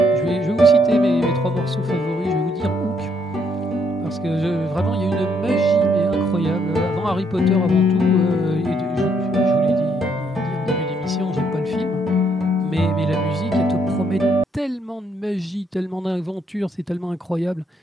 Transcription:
nylon-string guitar
Already playing: A2 C4 F#4 D5
0.27 A3
0.58 B2 D5
0.91 B3 G4
1.22 C3 B4
1.56 A3 G4
1.89 D3 A4
2.24 A3 F#4
2.60 G2 A4
2.98 D3
3.34 B3 D4 G4
3.71 B3
4.06 B3 D4
4.43 D3
4.78 G2
5.12 D3 G4
5.48 G3 D4 C5
5.81 G3
6.13 G3 D4 B4
6.45 D3
6.75 A2 A4
7.08 A3
7.38 F#3 C4
7.69 F#3
8.00 F#3 C4
8.31 A3
8.65 B2
8.97 G3 G4
9.34 G3 B3 D5
9.68 B3
10.01 C3 C5
10.35 E3 A3
10.68 D3 B4
11.03 F#3
11.36 F#3 A3 A4
11.73 A3
12.06 F#3 A3
12.40 F#3
12.77 G2
13.13 D3 B4
13.51 G3 B3 E5
13.87 G3
14.20 G3 B3 D5

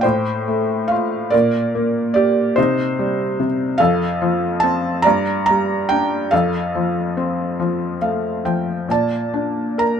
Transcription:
felt piano
0.01 A2 C5 G5
0.48 A3
0.88 F4 F5
1.30 A#2 A#4 D5
1.75 A#3
2.14 G4 D5
2.56 C3 D#4 C5
2.99 G3
3.40 C3
3.78 F2 A4 F5
4.22 F3
4.60 C4 A5
5.02 D5 A#5
5.07 G2
5.46 A#5
5.50 G3
5.89 D4 G5
6.31 F2 A4 F5
6.75 F3
7.17 C4
7.60 F3
8.02 A3 F5
8.45 F3 G5
8.89 A#2 D5 A5
9.34 D4
9.78 A#4 A#5

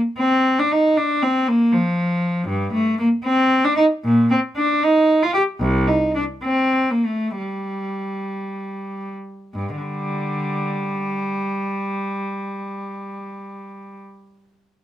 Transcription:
cello
0.19 C4
0.59 D4
0.72 D#4
0.97 D4
1.23 C4
1.48 A#3
1.73 F3
2.48 G2
2.74 A3
2.99 A#3
3.25 C4
3.64 D4
3.76 D#4
4.04 A#2
4.31 C4
4.56 D4
4.83 D#4
5.23 F4
5.34 G4
5.60 C2
5.87 D#4
6.15 D4
6.44 C4
6.91 A#3
7.06 A3
7.38 G3
9.54 G2
9.77 D3 G3

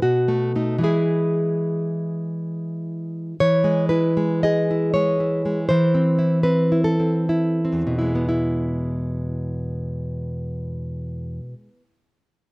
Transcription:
nylon-string guitar
0.02 B2 F#4
0.28 A3
0.56 A3 D#4
0.79 E3 G#3
0.83 E4 G#4
3.40 E3 C#5
3.64 G#3
3.89 E4 B4
4.17 G#3
4.43 G#4 D#5
4.71 E4
4.94 G#3 C#5
5.20 E4
5.45 G#3
5.69 E3 C5
5.95 C4
6.19 E4
6.43 C4 B4
6.72 E4
6.84 A4
7.00 C4
7.29 E4
7.65 C4
7.72 E2
7.87 B2
7.99 G#3 E4
8.15 B3
8.29 E4

